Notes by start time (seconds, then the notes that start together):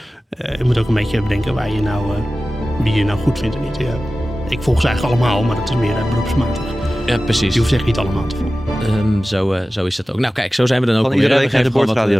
0.50 D1 D2 D3 E3 B3 E4 G4 B4 B5, taiko
0.77 D2
1.03 D2
1.29 D2
1.55 D3 A3 A5
1.83 D2
2.08 D2
2.34 D2 G3 G5
2.60 D2 A3 A4 C5 A5, taiko
2.88 D2
3.14 D2 E3 E5
3.40 D2 E3 E5, taiko
3.67 D3
3.94 D2
4.19 D2, taiko
4.46 D2
4.71 D2 D3 G3 B3 E4 G4 D5 B5, taiko
4.98 D2
5.24 D2
5.51 D2 A3 A5, taiko
5.76 D3 B3 B5
6.04 D2
6.30 D2, taiko
6.56 D2 E4 E6
6.82 D1 D2 A3 D4 F4 E6, taiko
7.10 D2
7.35 D2 D4 D6, taiko low-mid
7.62 D2, taiko
7.88 D3
8.15 D2, taiko mid
8.41 D2, taiko high
8.66 D1 D2 D3 A3 D4 F4 D5 D6, taiko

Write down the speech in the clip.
eh, je moet ook een beetje bedenken waar je nou, eh, wie je nou goed vindt en niet. Ja, ik volg ze eigenlijk allemaal, maar dat is meer beroepsmatig. Ja, precies. Je hoeft echt niet allemaal te volgen. Ehm, zo, eh, zo is dat ook. Nou kijk, zo zijn we dan ook Van alweer, iedere week We naar de boordradio